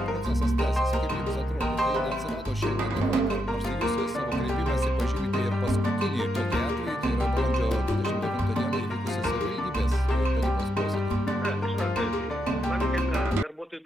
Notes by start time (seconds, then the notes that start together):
Already playing: G1 F3 B3 D#4
0.08 A#4, high conga
0.25 C2, cowbell, high conga, low agogo
0.42 cowbell, high conga, low agogo
0.58 A#4 D#5 G5 A#5, cowbell, high conga, low agogo, claves
0.76 C5 D#5 G5 C6, high conga
0.93 A#4 D#5 G5 A#5, cowbell, high conga, low agogo
1.09 C2 D3 D#3 A#3, cowbell, high conga, low conga, low agogo, claves
1.26 cowbell, high conga, low agogo
1.44 high conga
1.60 A1 A#4 D#5 G5 A#5, cowbell, high conga, low agogo, claves
1.77 C5 D#5 G5 C6, cowbell, low agogo
1.94 C3 G3 B3 B4 E5 G5 B5, cowbell, high conga, low agogo
2.12 high conga, low agogo, claves
2.28 cowbell, high conga
2.45 G#1, cowbell, high conga, low agogo
2.62 C3 F#3 A#3, cowbell, high bongo, high conga, low agogo, claves
2.79 high bongo, high conga, high timbale
2.91 high timbale
2.96 G1, cowbell, low bongo, high conga, low agogo
3.02 low timbale
3.13 cowbell, low bongo, high conga, low timbale, low agogo
3.30 cowbell, high conga, low agogo, claves
3.47 A#3 A#4 A#5, high conga
3.64 F3 F4 F5, cowbell, high conga, low agogo
3.81 D2 A#2 A#3 A#4, cowbell, high conga, low conga, low agogo, claves
3.98 cowbell, high conga, low agogo
4.15 D3 D4 D5, high conga
4.32 C2, cowbell, high conga, low timbale, low agogo, claves
4.48 G3 G4 G5, cowbell, high conga, low agogo
4.66 C3 C4 C5, cowbell, high conga, low agogo
4.82 high conga, low agogo, claves
5.00 G3 G4 G5, cowbell, high conga
5.16 G2, cowbell, high conga, low agogo
5.33 D#3 D#4 D#5, cowbell, high conga, low agogo, claves
5.51 G3 G4 G5, high conga
5.67 G2, cowbell, high conga, low timbale, low agogo
5.84 D3 D4 D5, cowbell, high conga, low agogo
6.01 cowbell, low agogo, claves
6.19 A#3 A#4 A#5, high conga
6.35 F3 F4 F5, cowbell, high conga, low agogo
6.52 D2 A#2 A#3 A#4, cowbell, high conga, low conga, low agogo, claves
6.69 cowbell, high conga, low agogo
6.86 D3 D4 D5, high conga
7.03 C2, cowbell, high conga, low timbale, low agogo, claves
7.20 G3 G4 G5, cowbell, low agogo
7.37 C3 C4 C5, cowbell, high bongo, high conga, low agogo
7.54 high conga, low agogo, claves
7.71 G3 G4 G5, cowbell, high bongo, high conga
7.88 G2, cowbell, high bongo, low agogo
8.05 D#3 D#4 D#5, cowbell, low bongo, high conga, low agogo, claves
8.22 G3 G4 G5, low bongo, high conga
8.39 G2, cowbell, low bongo, high conga, low agogo
8.56 D3 D4 D5, cowbell, low bongo, high conga, low agogo
8.73 cowbell, low agogo, claves
8.90 A#3 A#4 A#5, high conga
9.06 F3 F4 F5, cowbell, high conga, low agogo
9.24 D2 A#2 A#3 A#4, cowbell, high conga, low conga, low agogo, claves
9.41 cowbell, high conga, low conga, low agogo
9.58 D3 D4 D5, high conga
9.74 C2, cowbell, high conga, low agogo, claves
9.91 G3 G4 G5, cowbell, low agogo
10.08 C3 C4 C5, cowbell, high conga, low agogo
10.25 high conga, low agogo, claves
10.42 G3 G4 G5, cowbell, high conga
10.60 G2, cowbell, high conga, low agogo
10.76 D#3 D#4 D#5, cowbell, high conga, low agogo, claves
10.93 G3 G4 G5, high conga
11.10 G2, cowbell, high conga, low agogo
11.27 D3 D4 D5, cowbell, high conga, low agogo
11.45 cowbell, high conga, low agogo, claves
11.62 A#3 A#4 A#5, high conga
11.78 F3 F4 F5, cowbell, high conga, low agogo
11.96 A#2 A#3 A#4, cowbell, high conga, low conga, low agogo, claves
12.13 cowbell, high conga, low agogo
12.30 D3 D4 D5, high conga
12.46 C2, cowbell, high conga, low timbale, low agogo, claves
12.63 G3 G4 G5, cowbell, high conga, low agogo
12.80 C3 C4 C5, cowbell, high bongo, high conga, low agogo
12.98 high bongo, high conga, low agogo, claves
13.14 G3 G4 G5, cowbell, high conga, high timbale
13.26 high timbale
13.31 G2, cowbell, low bongo, high conga, low agogo
13.37 high timbale